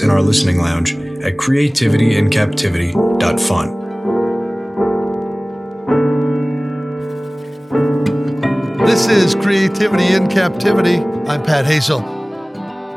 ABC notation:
X:1
M:4/4
L:1/8
Q:"Swing 16ths" 1/4=82
K:Glyd
V:1 name="Felt piano"
[D,B,CA]3 z2 [D,B,C^GA]2 z | [G,A,_B,=FA]2 z [G,B,FA_B] z [G,B,FA]2 z | [C,D,B,CA]3 z2 [C,D,B,CA]2 z | [G,_B,=FA]2 z [G,A,B,F=c] z [G,A,B,FA]2 z |]